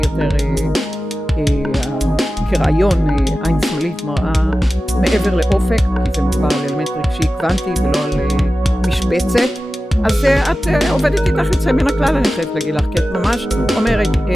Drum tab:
CC |----------------|----------------|----------------|----------------|
HH |x---x-x-x-x-x---|x---x-x-x-x-x---|x---x-x-x-x-x---|x---x-x-x-x-x---|
SH |------x---------|------x---------|------x---------|------x---------|
SD |--r-----o-------|--ro----o-------|--r-----o-------|--ro----o-------|
BD |o--o----------o-|o--o---------o--|o--o----------o-|o--o---------o--|

CC |----------------|----------------|----------------|x---------------|
HH |x---x-x-x-x-x---|x---x-x-x-x-x---|x-x-x-x-x-x-x-x-|x---x-x-x-x-x---|
SH |------x---------|------x---------|--x---xx--------|------x---------|
SD |--r-----o-------|--ro----o-------|--rr----o-------|--ro----o-------|
BD |o--o----------o-|o--o---------o--|o--o----------o-|o--o---------o--|

CC |----------------|----------------|
HH |x---x-x-x-x-x---|x---x-x-x-x-x---|
SH |------x---------|------x---------|
SD |--r-----o-------|--ro----o-------|
BD |o--o----------o-|o--o---------o--|